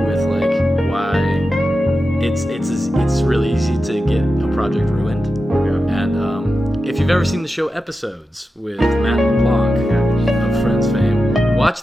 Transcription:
X:1
M:4/4
L:1/16
Q:"Swing 16ths" 1/4=82
K:Db
V:1 name="Electric slide guitar"
d2 d2 B2 B2 d6 z2 | z16 | z16 | B2 d6 d6 e2 |]
V:2 name="Synth keys"
[B,DEA]12- [B,DEA]2 z2 | [CEFA]12- [CEFA]2 [B,DEA]2- | [B,DEA]8 z8 | [B,EFA]16 |]
V:3 name="Ambient pad"
z16 | z16 | z16 | [A,B,DF]16 |]
V:4 name="Clean electric guitar" clef=bass
[G,,E,B,D]3 [E,B,D]3 [G,,E,B,D]2 [G,,E,B,D]2 [E,B,D]4 [G,,E,B,D]2 | [D,F,A,C]3 [F,A,C]3 [D,F,A,C]2 [D,F,A,C]2 [D,F,A,C]4 [G,,E,B,D]2 | [G,,E,B,D]3 [E,B,D]3 [G,,E,B,D]2 z8 | [D,A,B,F]3 [A,B,F]2 [A,B,F]4- [A,B,F] [D,A,B,F]2 [D,A,B,F]2 [D,A,B,F]2 |]
V:5 name="Fingered electric bass" clef=bass
G,,,3 F,,,2 z G,,,4 F,,,4 z2 | D,,3 E,,2 z D,,4 A,,,4 G,,,2- | G,,,3 A,,,2 z G,,,2 z8 | D,,3 C,,3 B,,,6 A,,,2 B,,,2 |]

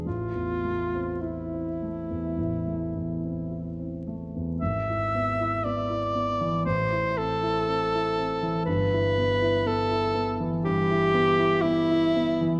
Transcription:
X:1
M:4/4
L:1/16
Q:1/4=59
K:Am
V:1 name="Alto saxophone"
F4 E8- E2 z2 | e4 d4 c2 A6 | B4 A3 z G4 E4 |]
V:2 name="Grand piano"
A,,, E,, A, C E C A, E,, A,,, A, E,, C E C A, E,, | ^G,,, E B, E B, E B, E, A,,, E C E C E C E, | [G,,,G,,] E B, E B, E B, E, G,, E B, E B, E B, E, |]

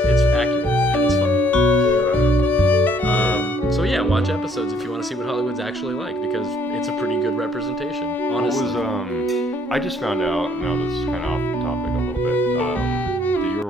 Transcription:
X:1
M:5/8
L:1/16
Q:1/4=99
K:Bm
V:1 name="Glockenspiel"
f'2 z8 | c'8 z2 | z8 z2 | z8 z2 |
z8 z2 | z8 z2 | z8 z2 | z8 z2 |
z8 z2 |]
V:2 name="Vibraphone"
F8- F2 | F8- F2- | F8 z2 | z8 z2 |
z8 z2 | z8 z2 | z8 z2 | z8 z2 |
z8 z2 |]
V:3 name="Violin"
d4 g2 d2 c2- | c4 d2 d3 e | f4 C2 B,2 D2 | F3 E D3 F E2 |
D8- D2 | D8- D2 | B,3 D C2 D3 E | F3 D E2 D3 F |
B3 A G3 F E2 |]
V:4 name="Vibraphone"
A2 D2 A2 D4 | B,2 A2 D4 A2- | A2 D2 A2 D4 | D4 F2 B,4 |
F2 B,4 F2 D2 | D4 F2 B,4 | F2 B,4 F2 D2 | D4 F2 B,4 |
F2 B,4 F2 D2 |]
V:5 name="Upright bass" clef=bass
B,,,2 z2 B,,,2 z F,,2 z | B,,,2 z2 B,,,2 z F,,2 z | B,,,2 z2 B,,,2 z F,,2 z | z8 z2 |
z8 z2 | z8 z2 | z8 z2 | B,,,4 B,,,4 B,,, z |
B,,4 B,,,2 F,,2 z2 |]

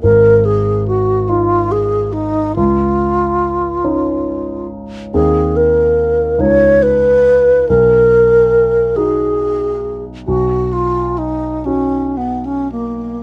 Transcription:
X:1
M:6/8
L:1/16
Q:3/8=47
K:Cblyd
V:1 name="Alto flute"
B2 A2 G2 F2 A2 E2 | F8- F2 z2 | A2 B4 d2 c4 | B6 A6 |
^F2 =F2 ^D2 _D2 =B, D _B,2 |]
V:2 name="Grand piano"
A,,,6 [EF]6 | D,,6 [DE]6 | [E,,=CE]6 [D,,E]6 | =B,,,6 [^D^F]6 |
=B,,,6 [^D^F]6 |]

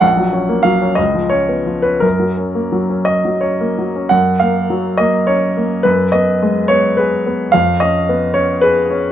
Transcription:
X:1
M:6/8
L:1/16
Q:3/8=69
K:F#
V:1 name="Grand piano"
f4 e2 d2 c3 B | A6 d2 c4 | f2 e4 d2 c4 | B2 d4 c2 B4 |
e2 d4 c2 B4 |]
V:2 name="Grand piano"
A,,, F, C A, F, C C,, E, C B, E, C | F,, F, C A, F, C2 F, C A, F, C | F,,2 A,2 F,2 A,2 C2 A,2 | F,,2 B,2 G,2 B,2 G2 B,2 |
E,,2 C2 B,2 C2 G2 C2 |]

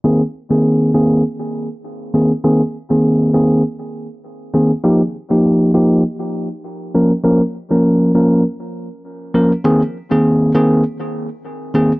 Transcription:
X:1
M:4/4
L:1/16
Q:"Swing 16ths" 1/4=100
K:Ab
V:1 name="Tine electric piano"
[E,B,CA] z2 [E,B,CA]3 [E,B,CA]2 z6 [E,B,CA] z | [E,B,CA] z2 [E,B,CA]3 [E,B,CA]2 z6 [E,B,CA] z | [F,B,EG] z2 [F,B,EG]3 [F,B,EG]2 z6 [F,B,DB] z | [F,B,DB] z2 [F,B,DB]3 [F,B,DB]2 z6 [F,B,DB] z |
[E,B,CA] z2 [E,B,CA]3 [E,B,CA]2 z6 [E,B,CA] z |]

